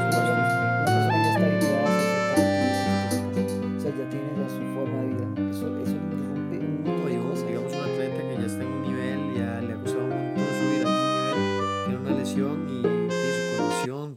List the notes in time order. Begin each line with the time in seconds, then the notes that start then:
Already playing: A#2 F3 A#3 F4 G4 A#4 C5 F5
0.12 C4 F4 F5, tambourine
0.37 C3
0.49 tambourine
0.62 A#2
0.86 A2 F#3 D4 F#4 C5 F#5, tambourine
1.00 tambourine
1.10 E4 A5
1.24 tambourine
1.36 F#3 A4 D5
1.61 C4 D4, tambourine
1.86 F#3 A4
1.99 tambourine
2.35 G2 G3 D4 G4, tambourine
2.61 C4, tambourine
2.74 tambourine
2.86 G2 B4
3.11 B3, tambourine
3.36 G3 B4, tambourine
3.48 tambourine
3.62 B3
3.86 C3 D#4
4.12 C4
4.35 G3 D#4
4.60 C4
4.86 A#2
5.11 G#2
5.36 G2 D4
5.61 B3
5.85 G3 D4
6.11 B3
6.36 D3
6.60 D#3
6.85 F3 C4 F4 G#4
7.10 F4
7.35 C4 G#4
7.60 D4
7.73 F4
7.85 C3 G#4
8.11 A#4
8.35 G2 D#4
8.61 C4
8.85 G3 D#4
9.11 C4
9.35 G2 D4
9.61 B3
9.85 C3 D#4 G4
10.10 F4 G4
10.35 G3 C5
10.60 C4 D#4
10.85 G3 D#4 D#5
11.34 G2 D4 G4 B4
11.60 B4 D5
11.85 G3
12.09 B3 D4
12.35 G3 D4
12.84 F3 G#4
13.09 G#4 C5
13.33 C4
13.59 D4 F4 A#4
13.70 F4
13.83 D#3